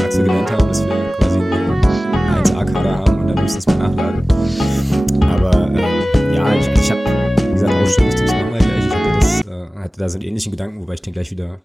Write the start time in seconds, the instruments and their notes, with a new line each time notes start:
Already playing: reed electric piano F#3 A3, overdriven electric guitar B4
0.00 reed electric piano C#4 F#4
0.14 fingered electric bass F#2
0.29 clean electric guitar D#3 A3 C#4 F#4, harmonica B4
0.46 harmonica G#4 A#4 C#5
0.59 fingered electric bass F#1, reed electric piano G#3 A#3 C#4 E4, kick, closed hi-hat
0.91 clean electric guitar E3 A#3 C#4 G#4
1.06 muted fingered electric bass stroke
1.21 fingered electric bass F#2, reed electric piano F#3 A#3 C#4 E4, kick, snare, closed hi-hat
1.40 harmonica A4
1.52 clean electric guitar E3 A#3 C#4 G#4
1.68 fingered electric bass F#1, harmonica F#4
1.83 reed electric piano G#3 A#3 C#4 F#4, harmonica E4, kick, closed hi-hat
2.13 fingered electric bass E1, clean electric guitar E3 A#3 C#4 G#4, harmonica F#4
2.44 reed electric piano G#3 A#3 C#4 F#4, snare, closed hi-hat
2.61 fingered electric bass F#1
2.76 clean electric guitar E3 A#3 C#4 G#4
3.06 fingered electric bass F#1, reed electric piano G#3 A#3 C#4 E4, kick, closed hi-hat
3.37 clean electric guitar E3 A#3 C#4 G#4
3.53 muted fingered electric bass stroke, snare
3.67 fingered electric bass F#1, reed electric piano G#3 A#3 C#4 F#4, snare, closed hi-hat
3.98 clean electric guitar E3 A#3 C#4 G#4
4.15 fingered electric bass E1
4.29 reed electric piano G#3 A#3 C#4 E4, kick, closed hi-hat
4.60 fingered electric bass C#2, clean electric guitar E3 A#3 C#4 G#4, snare
4.90 reed electric piano G#3 A#3 C#4 F#4, snare
5.07 fingered electric bass C#2
5.22 clean electric guitar E3 A#3 C#4 G#4, mid tom
5.38 floor tom
5.52 fingered electric bass C#2, reed electric piano G#3 B3 D#4 F4, kick, closed hi-hat
5.78 overdriven electric guitar A#4
5.83 clean electric guitar F3 B3 D#4 G#4, overdriven electric guitar B4
5.99 muted fingered electric bass stroke, snare
6.14 fingered electric bass C#3, reed electric piano G#3 B3 D#4 G#4, kick, snare, closed hi-hat
6.45 clean electric guitar F3 B3 D#4 G#4, overdriven electric guitar C#5
6.61 fingered electric bass C#2
6.75 reed electric piano G#3 B3 D#4 G#4, overdriven electric guitar C#5, kick, closed hi-hat
7.06 fingered electric bass B1, clean electric guitar F3 B3 D#4 G#4
7.37 reed electric piano G#3 B3 D#4 F4, snare, closed hi-hat
7.53 fingered electric bass F#2
7.67 clean electric guitar F3 B3 D#4 G#4, overdriven electric guitar B4
7.98 fingered electric bass B1, reed electric piano A3 C#4 D#4 F#4, overdriven electric guitar A4, kick, closed hi-hat
8.29 clean electric guitar D#3 A3 C#4 F#4, overdriven electric guitar F#4
8.45 muted fingered electric bass stroke
8.59 fingered electric bass B1, reed electric piano A3 C#4 D#4 F#4, overdriven electric guitar F#4, kick, snare, closed hi-hat
8.91 clean electric guitar D#3 A3 C#4 F#4, overdriven electric guitar G#4
9.06 fingered electric bass A1
9.22 reed electric piano A3 C#4 D#4 F#4, overdriven electric guitar F#4, kick, closed hi-hat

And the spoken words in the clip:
Axel gelernt haben, dass wir quasi nur einen 1A-Kader haben und dann höchstens mal nachladen. Aber ähm, ja, ich, also ich habe, wie gesagt, Aufstellungstipps machen wir gleich. Ich hatte das, äh, hatte da so einen ähnlichen Gedanken, wobei ich den gleich wieder,